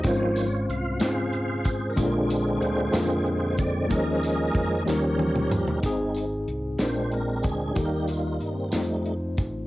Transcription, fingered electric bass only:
\new Staff \with { instrumentName = "Fingered electric bass" } { \clef bass \time 6/8 \key aes \major \tempo 4. = 62 aes,,4 c,8 aes,4. | bes,,4 d,8 f,4. | ees,4 f,8 ees,4. | aes,,4 c,8 bes,,4 d,8 |
ees,4 g,8 f,4 a,,8 | }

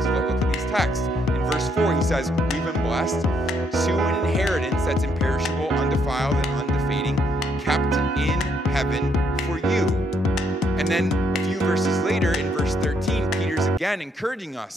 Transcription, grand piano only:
\new Staff \with { instrumentName = "Grand piano" } { \time 4/4 \key fis \mixolydian \tempo 4 = 122 << { r2 r8 dis''16 fis''16 gis''8 gis''8 | r1 | r1 | r1 |
r1 | r1 | r1 | } \\ { <b dis' fis' ais'>8 r16 <b dis' fis' ais'>8 r16 <b dis' fis' cis''>8. r16 <b dis' fis' ais'>8. r16 <b dis' e' gis'>8~ | <b dis' e' gis'>8 r16 <b dis' e' b'>8 r16 <b dis' e' gis'>8. r16 <b dis' e' fis'>8. r16 <b dis' e' ais'>8 | <b dis' e' gis'>8 r16 <b dis' e' fis'>8 r16 <b dis' e' gis'>8. r16 <b dis' e' gis'>8. r16 <b cis' eis' gis'>8~ | <b cis' eis' gis'>8 r16 <b cis' eis' gis'>8 r16 <b cis' eis' gis'>8. r16 <b cis' eis' gis'>8. r16 <b cis' eis' gis'>8 |
<b cis' eis' b'>8 r16 <b cis' eis' b'>8 r16 <b cis' eis' gis'>8. r16 <b cis' eis' gis'>8. r16 <ais cis' e' fis'>8~ | <ais cis' e' fis'>8 r16 <ais cis' e' fis'>8 r16 <ais cis' e' fis'>8. r16 <ais cis' e' fis'>8. r16 <ais cis' e' fis'>8 | <ais cis' e' fis'>8 r16 <ais cis' e' fis'>8 r16 <ais cis' e' fis'>8. r16 <ais cis' e' fis'>8. r16 <ais cis' e' fis'>8 | } >> }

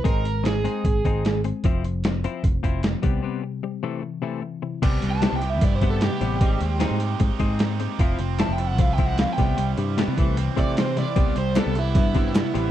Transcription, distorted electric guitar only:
\new Staff \with { instrumentName = "Distorted electric guitar" } { \time 4/4 \key c \major \tempo 4 = 151 r1 | r1 | r1 | g8 b8 e'8 g'8 e'8 b8 e'8 g'8 |
g8 c'8 ees'8 g'8 ees'8 c'8 ees'8 g'8 | f8 c'8 e'8 a'8 e'8 c'8 e'8 g8 | g8 g8 b8 e8 c'8 e8 c'8 e'8 | g8 g8 b8 e'8 b8 g8 b8 e'8 | }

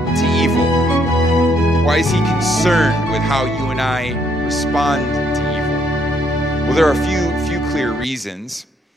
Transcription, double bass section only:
\new Staff \with { instrumentName = "Double bass section" } { \clef bass \time 12/8 \key d \major \tempo 4. = 120 e,4. e,4. e,4. e,4. | a,,4. a,,4. a,,4. a,,4. | d,1.~ | d,1. | }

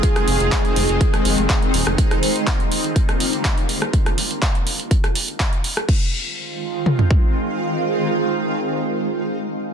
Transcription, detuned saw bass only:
\new Staff \with { instrumentName = "Detuned saw bass" } { \clef bass \time 4/4 \key f \dorian \tempo 4 = 123 r8 f,,16 f,,16 r8 f,,16 f,,16 r8 f,,16 f,,16 r8 ees,,16 f,,16 | r1 | r1 | r1 |
r1 | }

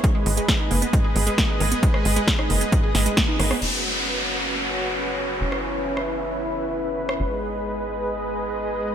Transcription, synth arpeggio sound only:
\new Staff \with { instrumentName = "Synth arpeggio sound" } { \time 4/4 \key fis \mixolydian \tempo 4 = 134 gis16 gis16 gis16 gis16 gis16 dis'16 ais16 b16 gis,16 gis'16 gis16 gis16 ais16 dis'16 ais16 b16 | gis16 gis16 gis16 gis16 r16 dis'16 ais16 b16 gis,16 gis'16 gis16 gis16 ais16 dis'16 ais16 b16 | r1 | r1 |
r1 | }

